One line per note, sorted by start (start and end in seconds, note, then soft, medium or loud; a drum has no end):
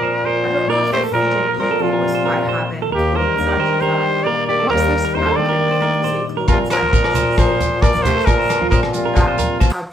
0.00 0.66 A#2 medium
0.00 0.88 A#2 medium
0.00 0.24 F3 medium
0.00 1.78 F3 medium
0.00 1.11 C4 medium
0.00 0.27 A#4 medium
0.00 0.23 C5 medium
0.23 0.70 F3 medium
0.23 0.46 A#4 medium
0.23 0.71 C5 medium
0.23 muted nylon-string guitar stroke medium
0.46 0.89 F4 medium
0.67 1.10 A#2 medium
0.67 0.91 A#3 medium
0.67 1.60 A#4 medium
0.67 0.90 A#4 medium
0.67 0.91 D5 medium
0.90 1.02 A3 medium
0.90 1.10 F4 medium
0.90 1.02 G4 medium
0.90 1.02 C5 medium
1.04 1.13 A4 medium
1.11 2.45 A#2 medium
1.11 1.48 A#2 loud
1.11 1.55 F3 medium
1.11 1.34 F4 medium
1.11 1.54 A#4 loud
1.11 1.25 A#4 medium
1.27 1.47 C5 medium
1.49 1.58 A#4 medium
1.57 1.75 A#2 medium
1.57 1.82 F3 medium
1.57 1.79 C4 medium
1.57 1.83 A#4 medium
1.57 1.70 C5 medium
1.71 1.91 A4 medium
1.79 2.67 A#2 medium
1.79 2.69 C3 medium
1.79 2.92 F3 medium
1.79 2.01 C4 medium
1.79 2.70 F4 medium
1.93 2.13 A#4 medium
2.02 2.22 C4 medium
2.15 2.25 C5 medium
2.24 2.45 C4 medium
2.24 2.46 A#4 medium
2.46 2.89 A#2 medium
2.46 2.89 C4 medium
2.46 2.69 C5 medium
2.69 2.89 F4 medium
2.82 2.92 A4 medium
2.89 3.27 D#2 medium
2.89 4.66 D#3 medium
2.89 3.13 D#4 medium
2.89 3.13 A#4 medium
2.94 3.19 D#3 medium
2.94 3.18 G4 medium
3.13 3.82 G3 medium
3.13 3.57 D#4 medium
3.13 3.82 A#4 medium
3.13 3.36 C5 medium
3.36 3.54 D#2 medium
3.36 4.67 D4 medium
3.36 3.48 A#4 medium
3.49 3.59 D5 medium
3.56 4.25 D#3 medium
3.56 4.66 G3 medium
3.56 4.02 D#4 medium
3.56 3.80 C5 medium
3.81 4.29 G3 medium
3.81 4.24 G4 medium
3.81 4.03 A#4 medium
3.81 4.25 C5 medium
4.03 4.47 D#4 medium
4.24 4.67 A#2 medium
4.24 4.69 G4 medium
4.24 4.47 A#4 medium
4.24 4.47 D5 loud
4.28 4.49 A#3 medium
4.47 4.70 A#3 medium
4.47 4.68 D#4 medium
4.47 4.59 G4 medium
4.47 4.68 D5 medium
4.59 4.70 A4 medium
4.69 5.05 D#2 medium
4.69 6.46 D#3 medium
4.69 5.15 G3 medium
4.69 5.58 G4 medium
4.69 5.16 A#4 loud
4.69 4.81 A#4 medium
4.83 muted clean electric guitar stroke medium
4.92 5.36 D#4 medium
5.05 5.15 A#4 medium
5.14 5.32 D#2 medium
5.14 5.40 G3 medium
5.14 6.46 D4 medium
5.14 5.37 C5 medium
5.14 5.26 C5 medium
5.26 5.47 A4 medium
5.36 6.25 D#3 medium
5.36 6.46 G3 medium
5.36 6.27 A#3 medium
5.36 5.79 D#4 medium
5.36 6.26 D5 medium
5.49 5.70 A#4 medium
5.59 6.02 G4 medium
5.71 5.81 C5 medium
5.81 6.25 D#4 medium
5.81 6.03 A#4 medium
6.03 6.46 A#2 medium
6.03 6.49 G4 medium
6.03 6.25 C5 medium
6.26 6.46 D#4 medium
6.37 6.47 A#4 medium
6.48 7.81 A#2 medium
6.48 6.84 A#2 medium
6.48 6.61 C3 medium
6.48 7.15 F3 medium
6.48 6.92 C4 medium
6.48 6.59 F4 medium
6.48 6.70 A#4 medium
6.48 kick medium
6.48 cross-stick medium
6.48 low agogo medium
6.48 shekere medium
6.70 7.35 F3 medium
6.70 7.34 A#4 loud
6.70 6.92 C5 medium
6.70 cross-stick medium
6.70 closed hi-hat soft
6.70 low agogo medium
6.70 shekere medium
6.83 high conga medium
6.93 7.11 A#2 medium
6.93 8.24 C4 medium
6.93 7.04 A#4 medium
6.93 kick medium
6.93 shekere medium
7.04 7.15 D5 medium
7.04 cross-stick medium
7.04 low agogo medium
7.14 8.03 A#2 medium
7.14 8.93 F3 medium
7.14 7.60 F4 medium
7.14 7.37 C5 medium
7.14 closed hi-hat medium
7.14 low conga medium
7.14 shekere medium
7.37 7.84 F3 medium
7.37 7.59 A#4 medium
7.37 7.82 A#4 medium
7.37 7.83 C5 medium
7.37 kick medium
7.37 cross-stick medium
7.37 low agogo medium
7.37 shekere medium
7.60 8.04 F4 medium
7.60 closed hi-hat soft
7.60 high conga medium
7.60 low conga medium
7.60 shekere medium
7.81 8.24 A#2 medium
7.81 8.08 A#3 medium
7.81 8.77 A#4 medium
7.81 8.04 A#4 medium
7.81 8.04 D5 loud
7.81 kick medium
7.81 cross-stick medium
7.81 low agogo medium
7.81 shekere medium
7.94 high conga medium
8.02 8.18 D4 medium
8.02 8.16 G4 medium
8.02 8.27 C5 loud
8.02 closed hi-hat medium
8.02 high conga medium
8.02 low conga medium
8.02 shekere medium
8.06 8.29 A3 medium
8.17 8.27 F4 medium
8.17 8.27 A4 medium
8.25 8.62 A#2 medium
8.25 9.60 A#2 medium
8.25 8.71 F3 medium
8.25 8.70 A#4 loud
8.25 8.38 A#4 medium
8.25 muted nylon-string guitar stroke medium
8.25 kick medium
8.25 cross-stick medium
8.25 low agogo medium
8.25 shekere medium
8.39 8.60 C5 medium
8.49 9.72 F4 medium
8.49 cross-stick medium
8.49 closed hi-hat soft
8.49 low agogo medium
8.49 shekere medium
8.61 8.72 F4 medium
8.61 high conga medium
8.70 8.90 A#2 medium
8.70 8.82 F3 medium
8.70 8.94 C4 medium
8.70 8.81 A#4 medium
8.70 8.83 C5 medium
8.70 kick medium
8.70 shekere medium
8.83 muted clean electric guitar stroke medium
8.83 cross-stick medium
8.83 low agogo medium
8.93 9.61 A#2 medium
8.93 9.72 C3 medium
8.93 9.72 F3 medium
8.93 9.07 A#3 medium
8.93 9.72 F4 medium
8.93 closed hi-hat soft
8.93 shekere medium
9.05 9.17 C4 soft
9.05 9.27 A#4 medium
9.15 9.39 C4 medium
9.15 kick medium
9.15 cross-stick medium
9.15 low agogo medium
9.15 shekere medium
9.28 9.38 C5 medium
9.38 9.61 C4 medium
9.38 9.60 A#4 medium
9.38 closed hi-hat soft
9.38 high conga medium
9.38 low conga medium
9.38 shekere medium
9.60 9.72 A#2 medium
9.60 9.72 C4 medium
9.60 9.72 C5 medium
9.60 kick medium
9.60 cross-stick medium
9.60 low agogo medium
9.60 shekere medium